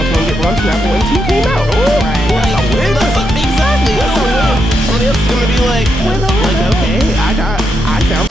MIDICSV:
0, 0, Header, 1, 5, 480
1, 0, Start_track
1, 0, Tempo, 571701
1, 125, Time_signature, 4, 2, 24, 8
1, 6947, End_track
2, 0, Start_track
2, 0, Title_t, "Lead electric guitar"
2, 0, Program_c, 0, 29
2, 0, Note_on_c, 0, 72, 89
2, 118, Note_off_c, 0, 72, 0
2, 125, Note_on_c, 0, 74, 92
2, 241, Note_off_c, 0, 74, 0
2, 245, Note_on_c, 0, 75, 98
2, 361, Note_off_c, 0, 75, 0
2, 366, Note_on_c, 0, 77, 106
2, 489, Note_off_c, 0, 77, 0
2, 489, Note_on_c, 0, 78, 102
2, 607, Note_off_c, 0, 78, 0
2, 607, Note_on_c, 0, 77, 95
2, 717, Note_off_c, 0, 77, 0
2, 720, Note_on_c, 0, 79, 94
2, 839, Note_off_c, 0, 79, 0
2, 853, Note_on_c, 0, 82, 121
2, 965, Note_off_c, 0, 82, 0
2, 966, Note_on_c, 0, 79, 99
2, 1080, Note_off_c, 0, 79, 0
2, 1080, Note_on_c, 0, 77, 100
2, 1199, Note_off_c, 0, 77, 0
2, 1207, Note_on_c, 0, 69, 73
2, 1322, Note_off_c, 0, 69, 0
2, 1325, Note_on_c, 0, 74, 100
2, 1449, Note_off_c, 0, 74, 0
2, 1449, Note_on_c, 0, 77, 87
2, 1563, Note_off_c, 0, 77, 0
2, 1577, Note_on_c, 0, 77, 102
2, 1687, Note_off_c, 0, 77, 0
2, 1690, Note_on_c, 0, 79, 99
2, 1804, Note_off_c, 0, 79, 0
2, 1810, Note_on_c, 0, 81, 116
2, 1928, Note_off_c, 0, 81, 0
2, 1928, Note_on_c, 0, 78, 101
2, 2043, Note_off_c, 0, 78, 0
2, 2053, Note_on_c, 0, 79, 120
2, 2165, Note_off_c, 0, 79, 0
2, 2168, Note_on_c, 0, 75, 101
2, 2283, Note_off_c, 0, 75, 0
2, 2296, Note_on_c, 0, 72, 99
2, 2407, Note_off_c, 0, 72, 0
2, 2409, Note_on_c, 0, 74, 91
2, 2523, Note_off_c, 0, 74, 0
2, 2532, Note_on_c, 0, 77, 90
2, 2645, Note_off_c, 0, 77, 0
2, 2659, Note_on_c, 0, 79, 93
2, 2765, Note_off_c, 0, 79, 0
2, 2768, Note_on_c, 0, 81, 123
2, 2883, Note_off_c, 0, 81, 0
2, 2888, Note_on_c, 0, 79, 95
2, 3812, Note_off_c, 0, 79, 0
2, 6947, End_track
3, 0, Start_track
3, 0, Title_t, "Distorted electric guitar"
3, 0, Program_c, 1, 30
3, 0, Note_on_c, 1, 41, 93
3, 0, Note_on_c, 1, 48, 93
3, 0, Note_on_c, 1, 53, 101
3, 114, Note_off_c, 1, 41, 0
3, 117, Note_on_c, 1, 38, 99
3, 118, Note_off_c, 1, 48, 0
3, 121, Note_off_c, 1, 53, 0
3, 122, Note_on_c, 1, 45, 116
3, 234, Note_off_c, 1, 38, 0
3, 236, Note_off_c, 1, 45, 0
3, 244, Note_on_c, 1, 38, 70
3, 247, Note_on_c, 1, 45, 75
3, 351, Note_off_c, 1, 38, 0
3, 357, Note_off_c, 1, 45, 0
3, 361, Note_on_c, 1, 38, 67
3, 367, Note_on_c, 1, 45, 83
3, 483, Note_off_c, 1, 38, 0
3, 486, Note_off_c, 1, 45, 0
3, 488, Note_on_c, 1, 44, 93
3, 491, Note_on_c, 1, 51, 101
3, 493, Note_on_c, 1, 56, 119
3, 839, Note_off_c, 1, 44, 0
3, 841, Note_off_c, 1, 51, 0
3, 841, Note_off_c, 1, 56, 0
3, 849, Note_on_c, 1, 38, 88
3, 852, Note_on_c, 1, 45, 106
3, 955, Note_off_c, 1, 45, 0
3, 956, Note_off_c, 1, 38, 0
3, 965, Note_on_c, 1, 45, 77
3, 966, Note_on_c, 1, 38, 62
3, 1084, Note_off_c, 1, 38, 0
3, 1085, Note_off_c, 1, 45, 0
3, 1088, Note_on_c, 1, 41, 100
3, 1094, Note_on_c, 1, 48, 112
3, 1199, Note_off_c, 1, 41, 0
3, 1202, Note_off_c, 1, 48, 0
3, 1204, Note_on_c, 1, 38, 70
3, 1206, Note_on_c, 1, 45, 75
3, 1396, Note_off_c, 1, 38, 0
3, 1397, Note_off_c, 1, 45, 0
3, 1444, Note_on_c, 1, 43, 95
3, 1452, Note_on_c, 1, 50, 105
3, 1452, Note_on_c, 1, 55, 98
3, 1677, Note_off_c, 1, 43, 0
3, 1681, Note_off_c, 1, 50, 0
3, 1681, Note_off_c, 1, 55, 0
3, 1684, Note_on_c, 1, 38, 68
3, 1691, Note_on_c, 1, 45, 81
3, 1798, Note_off_c, 1, 38, 0
3, 1801, Note_on_c, 1, 46, 90
3, 1804, Note_off_c, 1, 45, 0
3, 1807, Note_on_c, 1, 53, 112
3, 1916, Note_off_c, 1, 46, 0
3, 1919, Note_off_c, 1, 53, 0
3, 1923, Note_on_c, 1, 38, 66
3, 1926, Note_on_c, 1, 45, 74
3, 2031, Note_off_c, 1, 38, 0
3, 2033, Note_off_c, 1, 45, 0
3, 2041, Note_on_c, 1, 38, 72
3, 2043, Note_on_c, 1, 45, 84
3, 2154, Note_off_c, 1, 38, 0
3, 2157, Note_off_c, 1, 45, 0
3, 2157, Note_on_c, 1, 44, 91
3, 2161, Note_on_c, 1, 51, 101
3, 2274, Note_off_c, 1, 44, 0
3, 2275, Note_off_c, 1, 51, 0
3, 2281, Note_on_c, 1, 38, 60
3, 2282, Note_on_c, 1, 45, 78
3, 2475, Note_off_c, 1, 38, 0
3, 2475, Note_off_c, 1, 45, 0
3, 2519, Note_on_c, 1, 43, 99
3, 2525, Note_on_c, 1, 50, 112
3, 2635, Note_off_c, 1, 43, 0
3, 2638, Note_off_c, 1, 50, 0
3, 2640, Note_on_c, 1, 38, 72
3, 2644, Note_on_c, 1, 45, 76
3, 2740, Note_off_c, 1, 38, 0
3, 2747, Note_off_c, 1, 45, 0
3, 2750, Note_on_c, 1, 38, 69
3, 2757, Note_on_c, 1, 45, 74
3, 2862, Note_off_c, 1, 38, 0
3, 2866, Note_on_c, 1, 41, 99
3, 2871, Note_off_c, 1, 45, 0
3, 2874, Note_on_c, 1, 48, 104
3, 2974, Note_off_c, 1, 48, 0
3, 2981, Note_off_c, 1, 41, 0
3, 2985, Note_on_c, 1, 48, 91
3, 2991, Note_on_c, 1, 55, 96
3, 2996, Note_on_c, 1, 60, 113
3, 3227, Note_off_c, 1, 48, 0
3, 3231, Note_off_c, 1, 55, 0
3, 3233, Note_off_c, 1, 60, 0
3, 3235, Note_on_c, 1, 38, 102
3, 3241, Note_on_c, 1, 45, 106
3, 3352, Note_off_c, 1, 38, 0
3, 3356, Note_off_c, 1, 45, 0
3, 3357, Note_on_c, 1, 39, 93
3, 3362, Note_on_c, 1, 46, 111
3, 3367, Note_on_c, 1, 51, 102
3, 3712, Note_off_c, 1, 39, 0
3, 3716, Note_off_c, 1, 46, 0
3, 3716, Note_on_c, 1, 45, 85
3, 3718, Note_off_c, 1, 51, 0
3, 3722, Note_on_c, 1, 52, 107
3, 3727, Note_on_c, 1, 57, 95
3, 3953, Note_off_c, 1, 45, 0
3, 3956, Note_off_c, 1, 52, 0
3, 3957, Note_on_c, 1, 38, 108
3, 3958, Note_off_c, 1, 57, 0
3, 3963, Note_on_c, 1, 45, 111
3, 4067, Note_off_c, 1, 38, 0
3, 4071, Note_off_c, 1, 45, 0
3, 4077, Note_on_c, 1, 38, 70
3, 4081, Note_on_c, 1, 45, 81
3, 4189, Note_off_c, 1, 38, 0
3, 4195, Note_off_c, 1, 45, 0
3, 4200, Note_on_c, 1, 38, 63
3, 4205, Note_on_c, 1, 45, 77
3, 4314, Note_off_c, 1, 38, 0
3, 4318, Note_on_c, 1, 44, 89
3, 4323, Note_off_c, 1, 45, 0
3, 4326, Note_on_c, 1, 51, 108
3, 4331, Note_on_c, 1, 56, 100
3, 4673, Note_off_c, 1, 44, 0
3, 4678, Note_off_c, 1, 51, 0
3, 4680, Note_off_c, 1, 56, 0
3, 4683, Note_on_c, 1, 38, 95
3, 4684, Note_on_c, 1, 45, 97
3, 4784, Note_off_c, 1, 38, 0
3, 4790, Note_off_c, 1, 45, 0
3, 4794, Note_on_c, 1, 38, 69
3, 4800, Note_on_c, 1, 45, 80
3, 4908, Note_off_c, 1, 38, 0
3, 4911, Note_on_c, 1, 41, 92
3, 4913, Note_off_c, 1, 45, 0
3, 4916, Note_on_c, 1, 48, 117
3, 5030, Note_off_c, 1, 41, 0
3, 5033, Note_off_c, 1, 48, 0
3, 5035, Note_on_c, 1, 38, 73
3, 5042, Note_on_c, 1, 45, 85
3, 5231, Note_off_c, 1, 38, 0
3, 5235, Note_off_c, 1, 45, 0
3, 5281, Note_on_c, 1, 43, 99
3, 5287, Note_on_c, 1, 50, 97
3, 5289, Note_on_c, 1, 55, 111
3, 5515, Note_off_c, 1, 43, 0
3, 5518, Note_off_c, 1, 50, 0
3, 5519, Note_off_c, 1, 55, 0
3, 5523, Note_on_c, 1, 38, 71
3, 5525, Note_on_c, 1, 45, 77
3, 5643, Note_off_c, 1, 38, 0
3, 5644, Note_off_c, 1, 45, 0
3, 5648, Note_on_c, 1, 46, 95
3, 5657, Note_on_c, 1, 53, 104
3, 5758, Note_off_c, 1, 46, 0
3, 5763, Note_off_c, 1, 53, 0
3, 5763, Note_on_c, 1, 38, 68
3, 5770, Note_on_c, 1, 45, 75
3, 5879, Note_off_c, 1, 38, 0
3, 5882, Note_off_c, 1, 45, 0
3, 5889, Note_on_c, 1, 38, 72
3, 5892, Note_on_c, 1, 45, 81
3, 6004, Note_off_c, 1, 38, 0
3, 6007, Note_off_c, 1, 45, 0
3, 6007, Note_on_c, 1, 44, 101
3, 6011, Note_on_c, 1, 51, 98
3, 6118, Note_off_c, 1, 44, 0
3, 6120, Note_off_c, 1, 51, 0
3, 6125, Note_on_c, 1, 38, 69
3, 6130, Note_on_c, 1, 45, 76
3, 6316, Note_off_c, 1, 38, 0
3, 6318, Note_off_c, 1, 45, 0
3, 6367, Note_on_c, 1, 43, 98
3, 6375, Note_on_c, 1, 50, 117
3, 6478, Note_off_c, 1, 43, 0
3, 6482, Note_off_c, 1, 50, 0
3, 6492, Note_on_c, 1, 38, 70
3, 6494, Note_on_c, 1, 45, 67
3, 6596, Note_off_c, 1, 38, 0
3, 6600, Note_off_c, 1, 45, 0
3, 6606, Note_on_c, 1, 38, 69
3, 6610, Note_on_c, 1, 45, 74
3, 6720, Note_off_c, 1, 38, 0
3, 6723, Note_on_c, 1, 41, 97
3, 6724, Note_off_c, 1, 45, 0
3, 6728, Note_on_c, 1, 48, 95
3, 6732, Note_on_c, 1, 53, 100
3, 6947, Note_off_c, 1, 41, 0
3, 6947, Note_off_c, 1, 48, 0
3, 6947, Note_off_c, 1, 53, 0
3, 6947, End_track
4, 0, Start_track
4, 0, Title_t, "Analog synth bass"
4, 0, Program_c, 2, 38
4, 0, Note_on_c, 2, 29, 98
4, 98, Note_off_c, 2, 29, 0
4, 126, Note_on_c, 2, 26, 102
4, 237, Note_off_c, 2, 26, 0
4, 241, Note_on_c, 2, 26, 85
4, 355, Note_off_c, 2, 26, 0
4, 363, Note_on_c, 2, 26, 93
4, 475, Note_off_c, 2, 26, 0
4, 484, Note_on_c, 2, 32, 94
4, 819, Note_off_c, 2, 32, 0
4, 847, Note_on_c, 2, 26, 105
4, 957, Note_off_c, 2, 26, 0
4, 966, Note_on_c, 2, 26, 78
4, 1077, Note_off_c, 2, 26, 0
4, 1089, Note_on_c, 2, 29, 102
4, 1198, Note_off_c, 2, 29, 0
4, 1206, Note_on_c, 2, 26, 86
4, 1429, Note_off_c, 2, 26, 0
4, 1446, Note_on_c, 2, 31, 108
4, 1669, Note_off_c, 2, 31, 0
4, 1683, Note_on_c, 2, 26, 78
4, 1795, Note_off_c, 2, 26, 0
4, 1804, Note_on_c, 2, 34, 102
4, 1916, Note_off_c, 2, 34, 0
4, 1924, Note_on_c, 2, 26, 85
4, 2036, Note_off_c, 2, 26, 0
4, 2048, Note_on_c, 2, 26, 85
4, 2158, Note_off_c, 2, 26, 0
4, 2168, Note_on_c, 2, 32, 97
4, 2278, Note_off_c, 2, 32, 0
4, 2286, Note_on_c, 2, 26, 85
4, 2508, Note_off_c, 2, 26, 0
4, 2521, Note_on_c, 2, 31, 95
4, 2634, Note_off_c, 2, 31, 0
4, 2644, Note_on_c, 2, 26, 84
4, 2756, Note_off_c, 2, 26, 0
4, 2765, Note_on_c, 2, 26, 84
4, 2876, Note_off_c, 2, 26, 0
4, 2885, Note_on_c, 2, 29, 98
4, 2996, Note_off_c, 2, 29, 0
4, 3004, Note_on_c, 2, 36, 106
4, 3227, Note_off_c, 2, 36, 0
4, 3244, Note_on_c, 2, 26, 92
4, 3356, Note_off_c, 2, 26, 0
4, 3364, Note_on_c, 2, 27, 110
4, 3699, Note_off_c, 2, 27, 0
4, 3712, Note_on_c, 2, 33, 100
4, 3941, Note_off_c, 2, 33, 0
4, 3958, Note_on_c, 2, 26, 99
4, 4072, Note_off_c, 2, 26, 0
4, 4079, Note_on_c, 2, 26, 80
4, 4193, Note_off_c, 2, 26, 0
4, 4199, Note_on_c, 2, 26, 88
4, 4313, Note_off_c, 2, 26, 0
4, 4319, Note_on_c, 2, 32, 101
4, 4656, Note_off_c, 2, 32, 0
4, 4681, Note_on_c, 2, 26, 100
4, 4794, Note_off_c, 2, 26, 0
4, 4799, Note_on_c, 2, 26, 86
4, 4913, Note_off_c, 2, 26, 0
4, 4921, Note_on_c, 2, 29, 97
4, 5034, Note_off_c, 2, 29, 0
4, 5039, Note_on_c, 2, 26, 86
4, 5264, Note_off_c, 2, 26, 0
4, 5279, Note_on_c, 2, 31, 103
4, 5504, Note_off_c, 2, 31, 0
4, 5515, Note_on_c, 2, 26, 84
4, 5631, Note_off_c, 2, 26, 0
4, 5641, Note_on_c, 2, 34, 97
4, 5754, Note_off_c, 2, 34, 0
4, 5759, Note_on_c, 2, 26, 83
4, 5872, Note_off_c, 2, 26, 0
4, 5884, Note_on_c, 2, 26, 88
4, 5993, Note_off_c, 2, 26, 0
4, 5998, Note_on_c, 2, 32, 102
4, 6112, Note_off_c, 2, 32, 0
4, 6119, Note_on_c, 2, 26, 94
4, 6344, Note_off_c, 2, 26, 0
4, 6365, Note_on_c, 2, 31, 101
4, 6476, Note_off_c, 2, 31, 0
4, 6490, Note_on_c, 2, 26, 87
4, 6595, Note_off_c, 2, 26, 0
4, 6600, Note_on_c, 2, 26, 87
4, 6713, Note_off_c, 2, 26, 0
4, 6725, Note_on_c, 2, 29, 98
4, 6947, Note_off_c, 2, 29, 0
4, 6947, End_track
5, 0, Start_track
5, 0, Title_t, "Drums"
5, 122, Note_on_c, 9, 36, 113
5, 123, Note_on_c, 9, 49, 83
5, 206, Note_off_c, 9, 36, 0
5, 207, Note_off_c, 9, 49, 0
5, 243, Note_on_c, 9, 36, 86
5, 327, Note_off_c, 9, 36, 0
5, 362, Note_on_c, 9, 49, 57
5, 363, Note_on_c, 9, 36, 83
5, 445, Note_off_c, 9, 49, 0
5, 447, Note_off_c, 9, 36, 0
5, 484, Note_on_c, 9, 36, 88
5, 568, Note_off_c, 9, 36, 0
5, 604, Note_on_c, 9, 49, 75
5, 611, Note_on_c, 9, 38, 111
5, 688, Note_off_c, 9, 49, 0
5, 695, Note_off_c, 9, 38, 0
5, 846, Note_on_c, 9, 36, 108
5, 847, Note_on_c, 9, 49, 60
5, 930, Note_off_c, 9, 36, 0
5, 931, Note_off_c, 9, 49, 0
5, 966, Note_on_c, 9, 36, 92
5, 1050, Note_off_c, 9, 36, 0
5, 1086, Note_on_c, 9, 36, 103
5, 1086, Note_on_c, 9, 49, 78
5, 1169, Note_off_c, 9, 36, 0
5, 1170, Note_off_c, 9, 49, 0
5, 1205, Note_on_c, 9, 36, 88
5, 1289, Note_off_c, 9, 36, 0
5, 1321, Note_on_c, 9, 49, 64
5, 1405, Note_off_c, 9, 49, 0
5, 1445, Note_on_c, 9, 36, 104
5, 1529, Note_off_c, 9, 36, 0
5, 1561, Note_on_c, 9, 49, 84
5, 1569, Note_on_c, 9, 38, 122
5, 1645, Note_off_c, 9, 49, 0
5, 1653, Note_off_c, 9, 38, 0
5, 1685, Note_on_c, 9, 36, 95
5, 1769, Note_off_c, 9, 36, 0
5, 1805, Note_on_c, 9, 36, 91
5, 1805, Note_on_c, 9, 49, 65
5, 1889, Note_off_c, 9, 36, 0
5, 1889, Note_off_c, 9, 49, 0
5, 1926, Note_on_c, 9, 36, 93
5, 2010, Note_off_c, 9, 36, 0
5, 2044, Note_on_c, 9, 49, 85
5, 2046, Note_on_c, 9, 36, 98
5, 2128, Note_off_c, 9, 49, 0
5, 2130, Note_off_c, 9, 36, 0
5, 2166, Note_on_c, 9, 36, 88
5, 2250, Note_off_c, 9, 36, 0
5, 2286, Note_on_c, 9, 36, 80
5, 2286, Note_on_c, 9, 49, 60
5, 2370, Note_off_c, 9, 36, 0
5, 2370, Note_off_c, 9, 49, 0
5, 2523, Note_on_c, 9, 49, 88
5, 2531, Note_on_c, 9, 38, 120
5, 2607, Note_off_c, 9, 49, 0
5, 2615, Note_off_c, 9, 38, 0
5, 2644, Note_on_c, 9, 36, 97
5, 2728, Note_off_c, 9, 36, 0
5, 2765, Note_on_c, 9, 36, 93
5, 2767, Note_on_c, 9, 49, 67
5, 2849, Note_off_c, 9, 36, 0
5, 2851, Note_off_c, 9, 49, 0
5, 2885, Note_on_c, 9, 36, 90
5, 2969, Note_off_c, 9, 36, 0
5, 3004, Note_on_c, 9, 36, 100
5, 3005, Note_on_c, 9, 49, 86
5, 3088, Note_off_c, 9, 36, 0
5, 3089, Note_off_c, 9, 49, 0
5, 3244, Note_on_c, 9, 36, 123
5, 3245, Note_on_c, 9, 49, 67
5, 3328, Note_off_c, 9, 36, 0
5, 3329, Note_off_c, 9, 49, 0
5, 3365, Note_on_c, 9, 36, 88
5, 3449, Note_off_c, 9, 36, 0
5, 3482, Note_on_c, 9, 49, 88
5, 3490, Note_on_c, 9, 38, 122
5, 3566, Note_off_c, 9, 49, 0
5, 3574, Note_off_c, 9, 38, 0
5, 3722, Note_on_c, 9, 48, 70
5, 3805, Note_off_c, 9, 48, 0
5, 3837, Note_on_c, 9, 43, 105
5, 3921, Note_off_c, 9, 43, 0
5, 3955, Note_on_c, 9, 49, 80
5, 3955, Note_on_c, 9, 57, 124
5, 3960, Note_on_c, 9, 36, 108
5, 4039, Note_off_c, 9, 49, 0
5, 4039, Note_off_c, 9, 57, 0
5, 4044, Note_off_c, 9, 36, 0
5, 4198, Note_on_c, 9, 49, 60
5, 4282, Note_off_c, 9, 49, 0
5, 4319, Note_on_c, 9, 36, 120
5, 4403, Note_off_c, 9, 36, 0
5, 4437, Note_on_c, 9, 49, 81
5, 4444, Note_on_c, 9, 38, 109
5, 4521, Note_off_c, 9, 49, 0
5, 4528, Note_off_c, 9, 38, 0
5, 4677, Note_on_c, 9, 49, 66
5, 4680, Note_on_c, 9, 36, 109
5, 4761, Note_off_c, 9, 49, 0
5, 4764, Note_off_c, 9, 36, 0
5, 4919, Note_on_c, 9, 49, 84
5, 4920, Note_on_c, 9, 36, 116
5, 5003, Note_off_c, 9, 49, 0
5, 5004, Note_off_c, 9, 36, 0
5, 5158, Note_on_c, 9, 49, 73
5, 5242, Note_off_c, 9, 49, 0
5, 5281, Note_on_c, 9, 36, 115
5, 5365, Note_off_c, 9, 36, 0
5, 5401, Note_on_c, 9, 49, 85
5, 5408, Note_on_c, 9, 38, 120
5, 5485, Note_off_c, 9, 49, 0
5, 5492, Note_off_c, 9, 38, 0
5, 5642, Note_on_c, 9, 36, 117
5, 5645, Note_on_c, 9, 49, 74
5, 5726, Note_off_c, 9, 36, 0
5, 5729, Note_off_c, 9, 49, 0
5, 5883, Note_on_c, 9, 36, 92
5, 5884, Note_on_c, 9, 49, 95
5, 5967, Note_off_c, 9, 36, 0
5, 5968, Note_off_c, 9, 49, 0
5, 6126, Note_on_c, 9, 49, 68
5, 6210, Note_off_c, 9, 49, 0
5, 6368, Note_on_c, 9, 49, 96
5, 6376, Note_on_c, 9, 38, 116
5, 6452, Note_off_c, 9, 49, 0
5, 6459, Note_off_c, 9, 38, 0
5, 6607, Note_on_c, 9, 49, 74
5, 6691, Note_off_c, 9, 49, 0
5, 6725, Note_on_c, 9, 36, 117
5, 6809, Note_off_c, 9, 36, 0
5, 6847, Note_on_c, 9, 49, 98
5, 6931, Note_off_c, 9, 49, 0
5, 6947, End_track
0, 0, End_of_file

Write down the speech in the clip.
was going to get one Snapple, and two came out. Ooh, Right. That's a win. That's a- exactly. Winner, that's a winner. win. Somebody else is going to be like, uh, Winner, like, okay, I got, I found